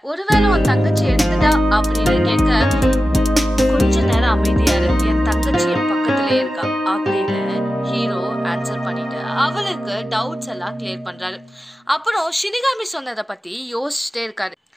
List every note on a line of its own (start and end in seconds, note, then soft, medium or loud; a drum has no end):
0.30 0.63 G#1 loud
0.30 0.54 D#3 loud
0.30 0.55 G#3 medium
0.30 0.53 G#3 medium
0.30 0.56 C4 loud
0.30 3.77 D#4 medium
0.30 0.53 G#4 loud
0.30 7.24 C5 medium
0.30 3.77 D#5 medium
0.30 closed hi-hat medium
0.34 0.56 D#4 loud
0.53 1.15 G3 medium
0.53 1.15 G4 medium
0.62 1.06 G#2 loud
0.62 0.87 D#3 medium
0.62 0.88 G#3 medium
0.62 0.88 C4 medium
0.62 closed hi-hat medium
0.67 0.89 F4 medium
0.95 1.27 D#3 medium
0.95 1.28 G#3 medium
0.95 1.29 C4 medium
0.95 closed hi-hat medium
1.00 1.29 F4 medium
1.08 1.40 G#1 loud
1.19 1.40 F3 medium
1.19 1.40 F4 medium
1.19 snare loud
1.19 closed hi-hat medium
1.39 2.18 G#1 loud
1.39 1.86 D#3 medium
1.39 1.87 G#3 medium
1.39 1.88 C4 medium
1.39 2.02 D#4 medium
1.39 2.02 D#5 medium
1.43 1.88 D#4 medium
1.52 closed hi-hat medium
1.84 closed hi-hat medium
1.95 closed hi-hat medium
2.04 2.28 D#3 loud
2.04 2.27 F3 medium
2.04 2.29 G#3 loud
2.04 2.30 C4 medium
2.04 2.27 F4 loud
2.04 closed hi-hat medium
2.08 2.30 D#4 loud
2.17 2.38 G#2 loud
2.28 2.59 D#4 medium
2.28 2.59 D#5 medium
2.36 2.62 G#1 loud
2.36 2.61 D#3 medium
2.36 2.62 G#3 medium
2.36 2.62 C4 medium
2.36 closed hi-hat medium
2.41 2.63 D#4 medium
2.60 2.73 G#2 loud
2.60 2.81 C#4 medium
2.60 2.81 C#5 medium
2.69 2.82 G#1 loud
2.69 3.01 D#3 medium
2.69 3.02 G#3 medium
2.69 3.03 C4 medium
2.69 closed hi-hat medium
2.74 3.03 D#4 medium
2.82 3.05 G#1 loud
2.82 2.92 C4 medium
2.82 2.93 C5 medium
2.82 closed hi-hat medium
2.93 closed hi-hat medium
3.04 3.14 C2 loud
3.12 3.77 G#1 loud
3.12 3.60 D#3 medium
3.12 3.61 G#3 medium
3.12 3.62 C4 medium
3.12 3.56 D#4 medium
3.12 3.56 D#5 medium
3.12 closed hi-hat medium
3.17 3.62 D#4 medium
3.26 closed hi-hat medium
3.36 snare loud
3.58 3.79 C4 medium
3.58 3.79 C5 medium
3.58 snare medium
3.58 open hi-hat medium
3.78 4.03 C2 loud
3.78 4.02 G3 loud
3.78 4.01 G3 medium
3.78 4.03 A#3 medium
3.78 4.04 C4 medium
3.78 7.24 D#4 medium
3.78 4.00 G4 loud
3.78 7.24 A#5 medium
3.78 closed hi-hat medium
3.82 4.04 D#4 loud
4.02 4.12 G2 loud
4.02 4.64 G3 medium
4.02 4.63 G4 medium
4.10 4.54 C2 loud
4.10 4.35 G3 medium
4.10 4.35 A#3 medium
4.10 4.36 C4 medium
4.10 closed hi-hat medium
4.15 4.37 D#4 medium
4.43 4.75 G3 medium
4.43 4.76 A#3 medium
4.43 4.76 C4 medium
4.43 closed hi-hat medium
4.47 4.77 D#4 medium
4.56 4.79 C2 loud
4.67 4.88 F3 medium
4.67 4.87 F4 medium
4.67 snare loud
4.67 closed hi-hat medium
4.78 4.88 C#2 loud
4.87 5.23 A#1 loud
4.87 5.34 G3 medium
4.87 5.35 A#3 medium
4.87 5.36 C4 medium
4.87 5.50 D#4 medium
4.87 5.50 D#5 medium
4.91 5.36 D#4 medium
5.00 closed hi-hat medium
5.21 5.39 C#2 loud
5.32 closed hi-hat medium
5.38 5.53 A#1 loud
5.43 closed hi-hat medium
5.54 5.75 F3 medium
5.54 5.74 F4 loud
5.75 6.06 D#4 medium
5.75 6.07 D#5 medium
6.08 6.29 C#4 medium
6.08 6.29 C#5 medium
6.30 6.40 C4 medium
6.30 6.40 C5 medium
6.62 7.03 D#4 medium
6.62 7.04 D#5 medium
7.06 7.27 G3 medium
7.06 7.26 G4 medium
7.28 10.99 C3 medium
7.28 8.54 G3 medium
7.28 10.99 A#3 medium
7.28 10.99 D#5 medium